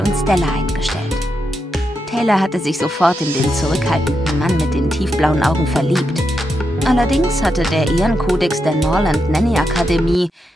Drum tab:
CC |----------------|----------------|x---------------|----------------|
HH |x--x--x---xx--x-|----------------|x--x--x---xx--x-|x--x--x-x-xxxx--|
CP |--------x-------|----------------|--------x-------|--------x---x---|
SD |----------------|o---------------|------r-------r-|------r-------r-|
BD |----------------|o---------------|----------------|----------------|

CC |----------------|----------------|
HH |x--x--x---xx--x-|x--x--x-x-xx-x--|
CP |--------x-------|------------x---|
SD |------r-------r-|------r-------r-|
BD |----------------|----------------|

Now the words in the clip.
und Stella eingestellt. Taylor hatte sich sofort in den zurückhaltenden Mann mit den tiefblauen Augen verliebt. Allerdings hatte der Ehrenkodex der Norland Nanny Akademie